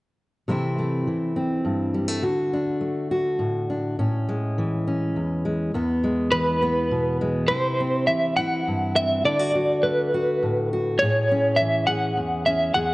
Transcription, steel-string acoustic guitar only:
0.48 1.06 C3 medium
0.48 1.06 E3 soft
0.48 0.78 A3 soft
0.48 1.35 C4 soft
0.48 2.23 E4 medium
0.78 1.94 A3 soft
1.07 2.20 E3 soft
1.36 2.20 C4 medium
1.65 2.20 G2 soft
1.94 2.08 G3 soft
2.08 2.23 A3 soft
2.22 3.98 D3 medium
2.22 3.10 F#4 medium
2.53 3.68 D4 soft
2.81 3.95 A3 soft
3.11 3.95 F#4 medium
3.39 3.98 A2 medium
3.70 3.95 D4 soft
3.99 5.16 A2 medium
3.99 4.86 C#4 soft
4.29 5.44 G#3 soft
4.58 6.32 E3 medium
4.87 5.71 C#4 soft
5.16 5.73 E2 medium
5.45 5.71 G#3 soft
5.74 7.50 E2 medium
5.74 6.61 B3 medium
6.04 7.20 G#3 soft
6.33 7.46 E3 soft
6.62 7.50 B3 medium
6.91 7.46 B2 soft
7.21 7.47 G#3 soft
7.49 8.08 C3 medium
7.49 8.37 E4 medium
7.80 8.95 C4 soft
8.08 9.21 E3 soft
8.39 9.24 E4 medium
8.68 9.22 G2 soft
8.96 9.22 C4 soft
9.24 11.00 D3 medium
9.24 9.39 E4 medium
9.39 9.54 F#4 soft
9.55 10.13 F#4 soft
9.83 10.97 A3 medium
10.14 10.71 F#4 medium
10.42 11.00 A2 medium
10.73 10.98 F#4 medium
11.02 12.18 A2 medium
11.02 11.88 G#4 medium
11.31 12.46 C#4 soft
11.60 12.94 E3 soft
11.88 12.72 G#4 medium
12.17 12.74 E2 medium
12.47 12.73 C#4 soft
12.75 12.94 E2 medium
12.75 12.94 G#4 medium

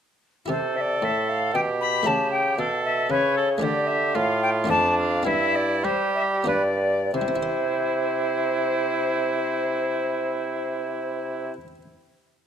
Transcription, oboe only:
0.49 1.57 A4 medium
1.56 2.58 G4 medium
2.59 3.12 A4 medium
3.11 3.36 B4 medium
3.37 3.49 A4 medium
3.63 4.17 G4 medium
4.15 4.72 F4 medium
4.70 5.25 D4 medium
5.25 5.86 E4 medium
5.84 6.47 G4 medium
6.48 6.63 B4 medium
7.16 11.55 E4 medium

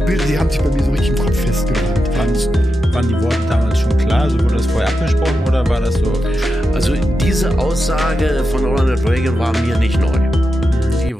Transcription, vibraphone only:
0.01 0.38 G#4 medium
0.40 0.58 A#4 medium
0.59 0.96 C5 medium
0.98 1.26 G#4 loud
1.27 1.37 A#4 medium
1.37 1.56 C5 medium
1.57 1.93 C5 medium
1.96 2.14 A#4 medium
2.15 2.52 G#4 medium
2.54 2.82 G4 loud
2.83 2.93 F4 medium
2.93 3.12 G4 medium
3.13 3.49 E4 medium
3.52 3.70 F4 medium
3.71 4.08 G4 medium
4.10 4.38 E4 medium
4.39 4.49 F4 medium
4.49 4.67 G4 medium
4.69 4.87 A#4 medium
5.07 5.26 G#4 medium
5.27 5.45 G4 medium
5.66 5.93 A#4 loud
5.95 6.04 G#4 medium
6.05 6.23 C5 medium
6.25 6.61 G#4 medium
6.63 6.82 A#4 medium
6.83 7.19 C5 medium
7.22 7.49 G#4 loud
7.51 7.60 A#4 medium
7.60 7.79 C5 medium
7.80 8.17 C5 medium
8.19 8.37 A#4 medium
8.38 8.75 G#4 medium
8.78 9.05 G4 loud
9.07 9.16 F4 medium
9.17 9.35 G4 medium
9.36 9.73 E4 medium
9.75 9.93 F4 medium
9.94 10.31 G4 medium
10.34 10.61 E4 medium
10.63 10.72 F4 medium
10.72 10.91 G4 medium
10.92 11.09 A#4 medium

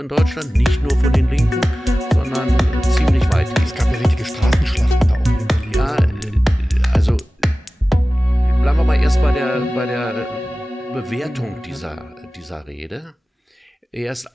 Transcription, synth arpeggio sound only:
0.17 0.24 B3 medium
0.66 0.72 F#4 medium
1.04 1.09 B3 medium
1.52 1.57 F#4 medium
1.87 1.93 B3 medium
2.35 2.42 F#4 medium
2.73 2.78 B3 medium
3.21 3.26 F#4 medium
3.56 3.63 B3 medium
4.05 4.11 F#4 medium
4.42 4.48 B3 medium
4.91 4.96 F#4 medium
5.26 5.32 B3 medium
5.74 5.81 F#4 medium
7.92 8.14 B3 loud

